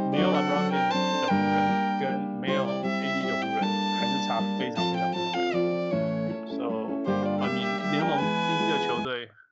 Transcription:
Already playing: G3 C4 D#4 G4
0.13 F#4 D5
0.18 D3 F#3 C4 D4 A4
0.33 A4 F#5
0.55 F#3 C4 D4 A4
0.72 A#4 G5
0.90 F#3 C4 D4 C5 A5
0.95 A4
1.12 C4 D4 A4
1.28 G2 D3 G3 A#3 D4 G4 A#4 G5
1.68 G3 A#3 D4 G4
2.07 G3 A#3 D4 G4
2.46 C3 G3 C4 E4 G4 C5
2.67 D5
2.83 G3 C4 E4 G4 E5
3.05 E5
3.22 G3 C4 E4 G4 E5
3.42 G5
3.60 G3 A#3 D4 A4 A5
3.99 G3 A#3 D4 A4
4.38 G3 A#3 D4 A4
4.58 A#3 D4 A4
4.76 F3 C4 F4 A4 A5
4.97 G5
5.15 F3 C4 F4 A4 A5
5.34 C4 F4 A4 F5
5.53 F3 C4 F4 A4 D5
5.91 A2 E3 A3 C#4 E4 A4 C#5
6.29 A3 C#4 E4 A4
6.50 A3 C#4 E4 A4
6.69 A3 C#4 E4 A4
6.88 A3 C#4 E4 A4
7.06 G2 D3 G3 A#3 D4 G4 C5
7.23 F4 D5
7.38 A4 F5
7.43 G3 A#3 G4 E5
7.47 D4 G4
7.61 G4 E5
7.79 G4 E5
7.84 G3 A#3 D4 G4
8.00 D4 G4 A#4 G5
8.04 G3 A#3
8.17 B4 G#5
8.21 E3 G#3 B3 E4 G#4
8.59 G#3 B3 E4 G#4
8.79 B3 E4 G#4
8.97 G#3 B3 E4 G#4

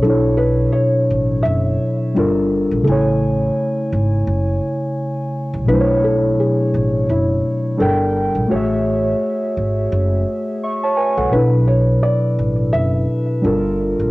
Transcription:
0.01 B1 B2 F#3 D4 A4
0.06 E4 A4 C#5
0.37 B4
0.72 C#5
1.10 A1
1.43 F#1 E5
2.14 G1 G3 D4 F4 A4
2.19 A#4
2.71 A#1
2.83 C#3 A3 A4
2.87 A1 E4 G#5
2.91 C#5
3.93 G#1
4.27 F#1
5.54 C2
5.65 B1 B2 F#3 D4 B4
5.70 A3 E4 C5
5.80 C#5
6.04 A4
6.40 G#4
6.74 A1
7.09 F#1 E4
7.77 G1 G3 D4 A4 A#4
7.82 G5
8.35 A#1
8.48 A1 A3 F#4 C#5
8.52 G#4 C#5 E5
9.57 G#1
9.92 F#1
10.63 E5 C#6
10.83 C#5 A5
10.97 B4 G#5
11.17 C2 A4 F#5
11.30 B1 B2 F#3 D4 B4
11.35 E4 A4 B4
11.67 C#5
12.03 D5
12.39 A1
12.73 F#1 E5
13.42 G1 G3 D4 F4 A4
13.46 A#4
13.99 A#1

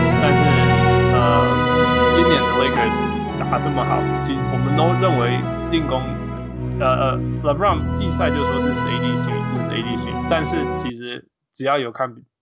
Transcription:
Already playing: E3 F#3 A#3 E4 A#4 E5
0.11 E1 E2 F#3 F#4 A#4 F#5
0.64 F#3 A#3
1.20 D#2 B3 B4 D#5 B5
1.71 F#3 B3
2.24 D#2
2.76 F#3 G#3 B3 G#4 B4 G#5
3.28 C#2 C#3 F#3 G#3 E4 F#4 A4 F#5
3.80 G#3 E4
4.33 B1 B2 F#3 F#4 A4 F#5
4.89 G#3 E4
5.43 B1 B2 E3 E4 G#4 E5
5.99 G#3 E4
6.54 B1 B2 F#3 D#4
7.12 F#3 D#4
7.66 E1 E2 B3 B4 E5 B5
8.23 G#3 B3
8.76 E1 E2
9.28 G#3 B3 G#4 B4 G#5
9.55 E3 E4 G#4 E5
9.81 D#2 F#3 B3 F#4 B4 F#5
10.38 F#3 B3

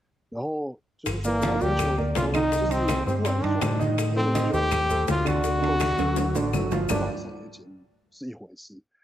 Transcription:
1.06 G1, high bongo, high conga, high timbale, claves, maracas
1.24 A#3 A#4 D5, high conga, maracas
1.42 F3 F4 F5, high bongo, high conga, high timbale, low timbale, maracas
1.60 D2 A#3 G4 A#4 D5, high conga, maracas
1.79 high bongo, high conga, low conga, high timbale, claves, maracas
1.98 A#3 A#4 D5, high conga, low conga
2.15 C2 F4, high bongo, low bongo, high conga, high timbale, low timbale, maracas
2.34 D#3 D#4 D#5, high conga, high timbale, claves, maracas
2.52 D#3 D#4 D#5, high bongo, high conga, maracas
2.70 D#3 C4 D#4 D#5, high conga, high timbale, maracas
2.88 high bongo, high conga, high timbale, low timbale, claves, maracas
3.06 G2 G3 C4 G4 C5, high bongo, high conga, maracas
3.25 C4, high bongo, high conga, high timbale, maracas
3.42 G2 D#3 D4 D#4 D#5, high bongo, high conga, high timbale
3.61 A2 G3 G4 C5, high bongo, low bongo, high conga, high timbale, low timbale, claves, maracas
3.79 D#3 D#4 D#5, high bongo, high conga, maracas
3.98 high bongo, high conga, high timbale, claves, maracas
4.16 A3 C4 A4 C5, high conga
4.34 D#3 D#4 D#5, high bongo, high conga, high timbale, low timbale, maracas
4.53 D#2 A3 G4 A4 C5, high conga, maracas
4.71 high bongo, high conga, low conga, high timbale, claves, maracas
4.89 A3 A4 C5, high conga, low conga, maracas
5.08 D2 F4, high bongo, low bongo, high conga, high timbale, low timbale, maracas
5.25 D3 D4 F#4 D5, high conga, high timbale, claves, maracas
5.44 D3 D4 D5, high bongo, high conga, maracas
5.62 D3 D4 D5, high conga, high timbale
5.80 high bongo, high conga, high timbale, low timbale, claves, maracas
5.98 D2 F#3 F#4 A4, high conga, high timbale, maracas
6.16 low bongo, high conga, high timbale, maracas
6.35 A1 D3 D4 D5, low bongo, high conga, low timbale, maracas
6.53 G1 F#3 F#4 A4, low bongo, high conga, low timbale, claves, maracas
6.71 F3 F4 F5, low bongo, high conga, low timbale, maracas
6.89 G1 G3 D4 F4 G4 A#4 D5, low bongo, low conga, low timbale, claves, maracas

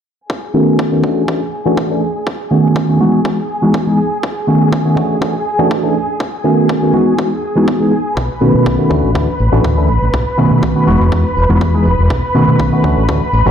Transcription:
0.30 G#4 G#5, kick
0.54 D#3 A3 B3 C#4 F#4
0.79 kick
0.92 D#3 A3 B3 C#4 F#4
1.03 E3 A3 C#4 D4 F#4, kick
1.28 E3 A3 C#4 D4 F#4, kick
1.65 E3 A3 C#4 D4 F#4
1.77 kick
1.90 E3 A3 C#4 D4 A4
2.27 kick
2.51 D#3 A3 B3 C#4 F#4
2.76 kick
2.88 D#3 A3 B3 C#4 F#4
3.00 E3 G#3 B3 D#4 F#4
3.24 E3 G#3 B3 D#4 F#4, kick
3.62 E3 G#3 B3 D#4 F#4
3.74 kick
3.86 E3 G#3 B3 D#4 G#4
4.23 kick
4.47 D#3 A3 B3 C#4 F#4
4.73 kick
4.85 D#3 A3 B3 C#4 F#4
4.96 E3 A3 C#4 D4 F#4, kick
5.21 E3 A3 C#4 D4 F#4, kick
5.58 E3 A3 C#4 D4 F#4
5.71 kick
5.83 E3 A3 C#4 D4 A4
6.20 kick
6.44 D#3 A3 B3 C#4 F#4
6.69 kick
6.82 D#3 A3 B3 C#4 F#4
6.93 E3 G#3 B3 D#4 F#4
7.18 E3 G#3 B3 D#4 F#4, kick
7.56 E3 G#3 B3 D#4 F#4
7.68 kick
7.80 E3 G#3 B3 D#4 G#4
8.17 B1 B4 B5, kick
8.31 tambourine
8.41 B2 D#3 A3 B3 C#4 F#4, tambourine
8.54 B2, tambourine
8.66 B1, kick, tambourine
8.78 D#3 A3 B3 C#4 F#4, tambourine
8.90 D2 E3 A3 C#4 D4 F#4, kick, tambourine
9.04 A1, tambourine
9.14 D2 E3 A3 C#4 D4 F#4, kick
9.28 muted fingered electric bass stroke, tambourine
9.39 A1, tambourine
9.52 A1 E3 A3 C#4 D4 F#4, tambourine
9.64 D2, kick, tambourine
9.77 E3 A3 C#4 D4 A4, tambourine
9.88 A1, tambourine
10.02 A1, tambourine
10.13 B1, kick, tambourine
10.27 muted fingered electric bass stroke, tambourine
10.37 B2 D#3 A3 B3 C#4 F#4, tambourine
10.51 B2, tambourine
10.63 B1, kick, tambourine
10.75 D#3 A3 B3 C#4 F#4, tambourine
10.87 E1 E3 G#3 B3 D#4 F#4, tambourine
11.00 E1, tambourine
11.12 E2 E3 G#3 B3 D#4 F#4, kick, tambourine
11.25 muted fingered electric bass stroke, tambourine
11.36 E1, tambourine
11.49 E1 E3 G#3 B3 D#4 F#4, tambourine
11.61 E2, kick, tambourine
11.74 E3 G#3 B3 D#4 G#4, tambourine
11.85 E1, tambourine
11.98 E1, tambourine
12.10 B1, kick, tambourine
12.23 tambourine
12.35 B2 D#3 A3 B3 C#4 F#4, tambourine
12.47 B2, tambourine
12.59 B1, kick, tambourine
12.72 D#3 A3 B3 C#4 F#4, tambourine
12.83 D2 E3 A3 C#4 D4 F#4, kick, tambourine
12.97 A1, tambourine
13.08 D2 E3 A3 C#4 D4 F#4, kick, tambourine
13.21 muted fingered electric bass stroke, tambourine
13.33 A1, tambourine
13.46 A1 E3 A3 C#4 D4 F#4, tambourine

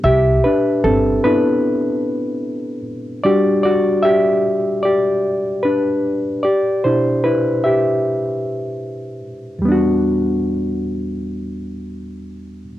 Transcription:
0.03 C2 G4 E5
0.44 D4 B4
0.84 G1 C4 A4
1.24 B3 D4 E4 B4
3.23 G3 D4 F#4 G4 D5
3.63 F#4 D5
4.03 G4 E5
4.83 G4 D5
5.63 D4 B4
6.43 G4 D5
6.84 B2 D4 E4 C5
7.24 E4 B4
7.64 G4 E5
9.59 E2 G3
9.65 B3 D4
9.72 F#4

